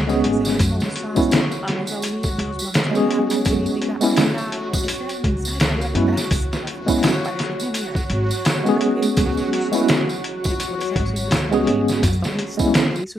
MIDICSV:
0, 0, Header, 1, 5, 480
1, 0, Start_track
1, 0, Key_signature, 4, "minor"
1, 0, Tempo, 714286
1, 404, Time_signature, 4, 2, 24, 8
1, 8764, End_track
2, 0, Start_track
2, 0, Title_t, "Synth texture"
2, 0, Program_c, 0, 99
2, 0, Note_on_c, 0, 54, 82
2, 0, Note_on_c, 0, 66, 85
2, 8764, Note_off_c, 0, 54, 0
2, 8764, Note_off_c, 0, 66, 0
2, 8764, End_track
3, 0, Start_track
3, 0, Title_t, "Tine electric piano"
3, 0, Program_c, 1, 4
3, 50, Note_on_c, 1, 56, 79
3, 57, Note_on_c, 1, 59, 73
3, 59, Note_on_c, 1, 61, 76
3, 67, Note_on_c, 1, 68, 85
3, 385, Note_off_c, 1, 56, 0
3, 388, Note_off_c, 1, 59, 0
3, 389, Note_off_c, 1, 61, 0
3, 393, Note_off_c, 1, 68, 0
3, 772, Note_on_c, 1, 56, 69
3, 779, Note_on_c, 1, 59, 71
3, 783, Note_on_c, 1, 61, 69
3, 789, Note_on_c, 1, 64, 80
3, 940, Note_off_c, 1, 56, 0
3, 944, Note_off_c, 1, 59, 0
3, 946, Note_off_c, 1, 61, 0
3, 949, Note_off_c, 1, 64, 0
3, 1958, Note_on_c, 1, 56, 84
3, 1971, Note_on_c, 1, 59, 73
3, 1984, Note_on_c, 1, 61, 77
3, 1993, Note_on_c, 1, 68, 89
3, 2657, Note_off_c, 1, 56, 0
3, 2664, Note_off_c, 1, 59, 0
3, 2671, Note_off_c, 1, 61, 0
3, 2675, Note_off_c, 1, 68, 0
3, 2691, Note_on_c, 1, 56, 74
3, 2696, Note_on_c, 1, 59, 67
3, 2705, Note_on_c, 1, 61, 68
3, 2710, Note_on_c, 1, 64, 80
3, 2859, Note_off_c, 1, 56, 0
3, 2862, Note_off_c, 1, 59, 0
3, 2867, Note_off_c, 1, 61, 0
3, 2869, Note_off_c, 1, 64, 0
3, 3994, Note_on_c, 1, 56, 64
3, 4000, Note_on_c, 1, 59, 61
3, 4008, Note_on_c, 1, 61, 64
3, 4010, Note_on_c, 1, 64, 71
3, 4126, Note_off_c, 1, 56, 0
3, 4129, Note_off_c, 1, 59, 0
3, 4133, Note_off_c, 1, 61, 0
3, 4134, Note_off_c, 1, 64, 0
3, 4612, Note_on_c, 1, 56, 71
3, 4617, Note_on_c, 1, 59, 67
3, 4624, Note_on_c, 1, 61, 67
3, 4632, Note_on_c, 1, 64, 77
3, 4780, Note_off_c, 1, 56, 0
3, 4783, Note_off_c, 1, 59, 0
3, 4786, Note_off_c, 1, 61, 0
3, 4790, Note_off_c, 1, 64, 0
3, 5801, Note_on_c, 1, 56, 76
3, 5815, Note_on_c, 1, 59, 76
3, 5825, Note_on_c, 1, 61, 71
3, 5837, Note_on_c, 1, 68, 89
3, 6499, Note_off_c, 1, 56, 0
3, 6506, Note_off_c, 1, 59, 0
3, 6511, Note_off_c, 1, 61, 0
3, 6517, Note_off_c, 1, 68, 0
3, 6531, Note_on_c, 1, 56, 75
3, 6538, Note_on_c, 1, 59, 69
3, 6547, Note_on_c, 1, 61, 69
3, 6551, Note_on_c, 1, 64, 82
3, 6700, Note_off_c, 1, 56, 0
3, 6703, Note_off_c, 1, 59, 0
3, 6708, Note_off_c, 1, 61, 0
3, 6709, Note_off_c, 1, 64, 0
3, 7737, Note_on_c, 1, 56, 84
3, 7743, Note_on_c, 1, 59, 75
3, 7747, Note_on_c, 1, 61, 73
3, 7756, Note_on_c, 1, 68, 89
3, 8068, Note_off_c, 1, 56, 0
3, 8071, Note_off_c, 1, 59, 0
3, 8073, Note_off_c, 1, 61, 0
3, 8078, Note_off_c, 1, 68, 0
3, 8448, Note_on_c, 1, 56, 80
3, 8454, Note_on_c, 1, 59, 66
3, 8462, Note_on_c, 1, 61, 66
3, 8469, Note_on_c, 1, 64, 80
3, 8618, Note_off_c, 1, 56, 0
3, 8621, Note_off_c, 1, 59, 0
3, 8625, Note_off_c, 1, 61, 0
3, 8629, Note_off_c, 1, 64, 0
3, 8764, End_track
4, 0, Start_track
4, 0, Title_t, "Upright bass"
4, 0, Program_c, 2, 32
4, 0, Note_on_c, 2, 37, 87
4, 140, Note_off_c, 2, 37, 0
4, 162, Note_on_c, 2, 32, 73
4, 379, Note_off_c, 2, 32, 0
4, 401, Note_on_c, 2, 42, 98
4, 526, Note_off_c, 2, 42, 0
4, 1603, Note_on_c, 2, 37, 90
4, 1727, Note_off_c, 2, 37, 0
4, 2323, Note_on_c, 2, 42, 93
4, 2447, Note_off_c, 2, 42, 0
4, 3520, Note_on_c, 2, 37, 91
4, 3983, Note_off_c, 2, 37, 0
4, 3997, Note_on_c, 2, 42, 92
4, 4124, Note_off_c, 2, 42, 0
4, 4241, Note_on_c, 2, 37, 94
4, 4366, Note_off_c, 2, 37, 0
4, 5443, Note_on_c, 2, 32, 90
4, 5568, Note_off_c, 2, 32, 0
4, 6164, Note_on_c, 2, 37, 91
4, 6288, Note_off_c, 2, 37, 0
4, 7363, Note_on_c, 2, 32, 78
4, 7579, Note_off_c, 2, 32, 0
4, 7601, Note_on_c, 2, 37, 83
4, 7819, Note_off_c, 2, 37, 0
4, 7839, Note_on_c, 2, 32, 76
4, 8057, Note_off_c, 2, 32, 0
4, 8082, Note_on_c, 2, 42, 98
4, 8207, Note_off_c, 2, 42, 0
4, 8764, End_track
5, 0, Start_track
5, 0, Title_t, "Drums"
5, 62, Note_on_c, 9, 54, 39
5, 130, Note_off_c, 9, 54, 0
5, 162, Note_on_c, 9, 42, 67
5, 229, Note_off_c, 9, 42, 0
5, 302, Note_on_c, 9, 54, 69
5, 312, Note_on_c, 9, 38, 33
5, 369, Note_off_c, 9, 54, 0
5, 379, Note_off_c, 9, 38, 0
5, 399, Note_on_c, 9, 42, 83
5, 402, Note_on_c, 9, 36, 98
5, 406, Note_on_c, 9, 54, 62
5, 467, Note_off_c, 9, 42, 0
5, 469, Note_off_c, 9, 36, 0
5, 473, Note_off_c, 9, 54, 0
5, 540, Note_on_c, 9, 54, 38
5, 551, Note_on_c, 9, 38, 44
5, 607, Note_off_c, 9, 54, 0
5, 618, Note_off_c, 9, 38, 0
5, 643, Note_on_c, 9, 42, 66
5, 710, Note_off_c, 9, 42, 0
5, 780, Note_on_c, 9, 54, 59
5, 784, Note_on_c, 9, 36, 88
5, 847, Note_off_c, 9, 54, 0
5, 851, Note_off_c, 9, 36, 0
5, 882, Note_on_c, 9, 54, 63
5, 888, Note_on_c, 9, 42, 82
5, 895, Note_on_c, 9, 38, 106
5, 949, Note_off_c, 9, 54, 0
5, 955, Note_off_c, 9, 42, 0
5, 962, Note_off_c, 9, 38, 0
5, 1018, Note_on_c, 9, 54, 39
5, 1085, Note_off_c, 9, 54, 0
5, 1126, Note_on_c, 9, 42, 62
5, 1133, Note_on_c, 9, 38, 53
5, 1193, Note_off_c, 9, 42, 0
5, 1201, Note_off_c, 9, 38, 0
5, 1257, Note_on_c, 9, 54, 70
5, 1324, Note_off_c, 9, 54, 0
5, 1359, Note_on_c, 9, 54, 60
5, 1367, Note_on_c, 9, 42, 87
5, 1426, Note_off_c, 9, 54, 0
5, 1435, Note_off_c, 9, 42, 0
5, 1500, Note_on_c, 9, 54, 43
5, 1505, Note_on_c, 9, 36, 81
5, 1567, Note_off_c, 9, 54, 0
5, 1572, Note_off_c, 9, 36, 0
5, 1607, Note_on_c, 9, 42, 63
5, 1674, Note_off_c, 9, 42, 0
5, 1740, Note_on_c, 9, 54, 80
5, 1807, Note_off_c, 9, 54, 0
5, 1843, Note_on_c, 9, 42, 79
5, 1843, Note_on_c, 9, 54, 64
5, 1850, Note_on_c, 9, 38, 110
5, 1910, Note_off_c, 9, 42, 0
5, 1910, Note_off_c, 9, 54, 0
5, 1917, Note_off_c, 9, 38, 0
5, 1983, Note_on_c, 9, 54, 41
5, 2050, Note_off_c, 9, 54, 0
5, 2086, Note_on_c, 9, 42, 63
5, 2154, Note_off_c, 9, 42, 0
5, 2217, Note_on_c, 9, 54, 66
5, 2225, Note_on_c, 9, 42, 41
5, 2284, Note_off_c, 9, 54, 0
5, 2292, Note_off_c, 9, 42, 0
5, 2317, Note_on_c, 9, 54, 59
5, 2322, Note_on_c, 9, 36, 94
5, 2322, Note_on_c, 9, 42, 84
5, 2384, Note_off_c, 9, 54, 0
5, 2389, Note_off_c, 9, 36, 0
5, 2389, Note_off_c, 9, 42, 0
5, 2459, Note_on_c, 9, 54, 41
5, 2526, Note_off_c, 9, 54, 0
5, 2564, Note_on_c, 9, 42, 63
5, 2631, Note_off_c, 9, 42, 0
5, 2695, Note_on_c, 9, 54, 74
5, 2762, Note_off_c, 9, 54, 0
5, 2799, Note_on_c, 9, 42, 80
5, 2800, Note_on_c, 9, 54, 61
5, 2807, Note_on_c, 9, 38, 105
5, 2866, Note_off_c, 9, 42, 0
5, 2868, Note_off_c, 9, 54, 0
5, 2874, Note_off_c, 9, 38, 0
5, 2942, Note_on_c, 9, 54, 36
5, 3010, Note_off_c, 9, 54, 0
5, 3040, Note_on_c, 9, 42, 64
5, 3107, Note_off_c, 9, 42, 0
5, 3181, Note_on_c, 9, 36, 87
5, 3181, Note_on_c, 9, 54, 77
5, 3248, Note_off_c, 9, 36, 0
5, 3249, Note_off_c, 9, 54, 0
5, 3280, Note_on_c, 9, 42, 91
5, 3286, Note_on_c, 9, 54, 59
5, 3347, Note_off_c, 9, 42, 0
5, 3353, Note_off_c, 9, 54, 0
5, 3422, Note_on_c, 9, 42, 41
5, 3422, Note_on_c, 9, 54, 39
5, 3489, Note_off_c, 9, 42, 0
5, 3489, Note_off_c, 9, 54, 0
5, 3521, Note_on_c, 9, 36, 85
5, 3522, Note_on_c, 9, 42, 58
5, 3588, Note_off_c, 9, 36, 0
5, 3589, Note_off_c, 9, 42, 0
5, 3662, Note_on_c, 9, 54, 75
5, 3729, Note_off_c, 9, 54, 0
5, 3762, Note_on_c, 9, 42, 84
5, 3762, Note_on_c, 9, 54, 62
5, 3770, Note_on_c, 9, 38, 107
5, 3829, Note_off_c, 9, 42, 0
5, 3829, Note_off_c, 9, 54, 0
5, 3837, Note_off_c, 9, 38, 0
5, 3907, Note_on_c, 9, 54, 37
5, 3974, Note_off_c, 9, 54, 0
5, 4000, Note_on_c, 9, 42, 68
5, 4067, Note_off_c, 9, 42, 0
5, 4148, Note_on_c, 9, 38, 33
5, 4149, Note_on_c, 9, 54, 80
5, 4215, Note_off_c, 9, 38, 0
5, 4216, Note_off_c, 9, 54, 0
5, 4239, Note_on_c, 9, 42, 80
5, 4241, Note_on_c, 9, 36, 105
5, 4248, Note_on_c, 9, 54, 62
5, 4307, Note_off_c, 9, 42, 0
5, 4308, Note_off_c, 9, 36, 0
5, 4316, Note_off_c, 9, 54, 0
5, 4386, Note_on_c, 9, 54, 37
5, 4388, Note_on_c, 9, 38, 46
5, 4454, Note_off_c, 9, 54, 0
5, 4455, Note_off_c, 9, 38, 0
5, 4483, Note_on_c, 9, 42, 68
5, 4551, Note_off_c, 9, 42, 0
5, 4622, Note_on_c, 9, 54, 70
5, 4623, Note_on_c, 9, 36, 85
5, 4690, Note_off_c, 9, 54, 0
5, 4691, Note_off_c, 9, 36, 0
5, 4722, Note_on_c, 9, 42, 78
5, 4726, Note_on_c, 9, 54, 59
5, 4730, Note_on_c, 9, 38, 102
5, 4790, Note_off_c, 9, 42, 0
5, 4794, Note_off_c, 9, 54, 0
5, 4797, Note_off_c, 9, 38, 0
5, 4869, Note_on_c, 9, 54, 37
5, 4936, Note_off_c, 9, 54, 0
5, 4965, Note_on_c, 9, 42, 66
5, 4973, Note_on_c, 9, 38, 51
5, 5032, Note_off_c, 9, 42, 0
5, 5040, Note_off_c, 9, 38, 0
5, 5105, Note_on_c, 9, 54, 67
5, 5172, Note_off_c, 9, 54, 0
5, 5203, Note_on_c, 9, 42, 93
5, 5206, Note_on_c, 9, 54, 62
5, 5270, Note_off_c, 9, 42, 0
5, 5274, Note_off_c, 9, 54, 0
5, 5343, Note_on_c, 9, 36, 88
5, 5352, Note_on_c, 9, 54, 40
5, 5410, Note_off_c, 9, 36, 0
5, 5419, Note_off_c, 9, 54, 0
5, 5441, Note_on_c, 9, 42, 59
5, 5508, Note_off_c, 9, 42, 0
5, 5583, Note_on_c, 9, 54, 67
5, 5650, Note_off_c, 9, 54, 0
5, 5678, Note_on_c, 9, 54, 57
5, 5679, Note_on_c, 9, 42, 82
5, 5686, Note_on_c, 9, 38, 110
5, 5745, Note_off_c, 9, 54, 0
5, 5746, Note_off_c, 9, 42, 0
5, 5753, Note_off_c, 9, 38, 0
5, 5820, Note_on_c, 9, 54, 38
5, 5888, Note_off_c, 9, 54, 0
5, 5918, Note_on_c, 9, 42, 63
5, 5985, Note_off_c, 9, 42, 0
5, 6064, Note_on_c, 9, 42, 37
5, 6065, Note_on_c, 9, 54, 66
5, 6131, Note_off_c, 9, 42, 0
5, 6132, Note_off_c, 9, 54, 0
5, 6159, Note_on_c, 9, 54, 60
5, 6162, Note_on_c, 9, 42, 84
5, 6163, Note_on_c, 9, 36, 106
5, 6227, Note_off_c, 9, 54, 0
5, 6229, Note_off_c, 9, 42, 0
5, 6231, Note_off_c, 9, 36, 0
5, 6299, Note_on_c, 9, 54, 31
5, 6366, Note_off_c, 9, 54, 0
5, 6405, Note_on_c, 9, 42, 67
5, 6472, Note_off_c, 9, 42, 0
5, 6537, Note_on_c, 9, 54, 70
5, 6604, Note_off_c, 9, 54, 0
5, 6642, Note_on_c, 9, 54, 57
5, 6644, Note_on_c, 9, 42, 83
5, 6651, Note_on_c, 9, 38, 108
5, 6709, Note_off_c, 9, 54, 0
5, 6711, Note_off_c, 9, 42, 0
5, 6718, Note_off_c, 9, 38, 0
5, 6783, Note_on_c, 9, 54, 35
5, 6850, Note_off_c, 9, 54, 0
5, 6883, Note_on_c, 9, 42, 63
5, 6950, Note_off_c, 9, 42, 0
5, 7016, Note_on_c, 9, 54, 61
5, 7023, Note_on_c, 9, 36, 90
5, 7083, Note_off_c, 9, 54, 0
5, 7091, Note_off_c, 9, 36, 0
5, 7121, Note_on_c, 9, 42, 83
5, 7122, Note_on_c, 9, 54, 60
5, 7188, Note_off_c, 9, 42, 0
5, 7189, Note_off_c, 9, 54, 0
5, 7260, Note_on_c, 9, 54, 34
5, 7266, Note_on_c, 9, 42, 42
5, 7327, Note_off_c, 9, 54, 0
5, 7333, Note_off_c, 9, 42, 0
5, 7363, Note_on_c, 9, 36, 89
5, 7364, Note_on_c, 9, 42, 61
5, 7431, Note_off_c, 9, 36, 0
5, 7432, Note_off_c, 9, 42, 0
5, 7500, Note_on_c, 9, 54, 63
5, 7567, Note_off_c, 9, 54, 0
5, 7600, Note_on_c, 9, 42, 83
5, 7605, Note_on_c, 9, 54, 52
5, 7608, Note_on_c, 9, 38, 108
5, 7668, Note_off_c, 9, 42, 0
5, 7673, Note_off_c, 9, 54, 0
5, 7675, Note_off_c, 9, 38, 0
5, 7745, Note_on_c, 9, 54, 35
5, 7812, Note_off_c, 9, 54, 0
5, 7844, Note_on_c, 9, 42, 62
5, 7911, Note_off_c, 9, 42, 0
5, 7985, Note_on_c, 9, 54, 62
5, 7993, Note_on_c, 9, 38, 34
5, 8053, Note_off_c, 9, 54, 0
5, 8060, Note_off_c, 9, 38, 0
5, 8084, Note_on_c, 9, 36, 95
5, 8084, Note_on_c, 9, 42, 81
5, 8087, Note_on_c, 9, 54, 58
5, 8151, Note_off_c, 9, 36, 0
5, 8152, Note_off_c, 9, 42, 0
5, 8154, Note_off_c, 9, 54, 0
5, 8224, Note_on_c, 9, 54, 40
5, 8233, Note_on_c, 9, 38, 49
5, 8292, Note_off_c, 9, 54, 0
5, 8300, Note_off_c, 9, 38, 0
5, 8323, Note_on_c, 9, 42, 64
5, 8390, Note_off_c, 9, 42, 0
5, 8461, Note_on_c, 9, 54, 62
5, 8464, Note_on_c, 9, 36, 86
5, 8528, Note_off_c, 9, 54, 0
5, 8531, Note_off_c, 9, 36, 0
5, 8562, Note_on_c, 9, 42, 80
5, 8569, Note_on_c, 9, 38, 108
5, 8569, Note_on_c, 9, 54, 58
5, 8629, Note_off_c, 9, 42, 0
5, 8636, Note_off_c, 9, 38, 0
5, 8636, Note_off_c, 9, 54, 0
5, 8706, Note_on_c, 9, 54, 37
5, 8764, Note_off_c, 9, 54, 0
5, 8764, End_track
0, 0, End_of_file